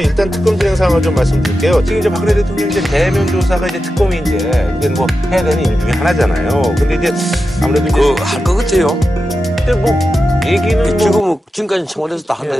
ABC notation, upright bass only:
X:1
M:4/4
L:1/8
Q:1/4=107
K:Fm
V:1 name="Upright bass" clef=bass
F,,2 C,, F,, C,, F,,3- | F,, z C,, F,, z3 E,, | E,,2 B,,, E,, B,,, E,,3- | E,, z B,,, E,, z3 G,, |
F,,2 C,, F,, C,, F,,3 |]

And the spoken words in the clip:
일단 특검 진행 상황을 좀 말씀드릴게요. 지금 이제 박근혜 대통령 이제 대면 조사가 이제 특검이 이제 이제 뭐 해야 되는 일 중에 하나잖아요. 근데 이제 아무래도 이제 그 할 것 같아요. 근데 뭐 얘기는 뭐 지금 지금까지 청와대에서 다 한다 예.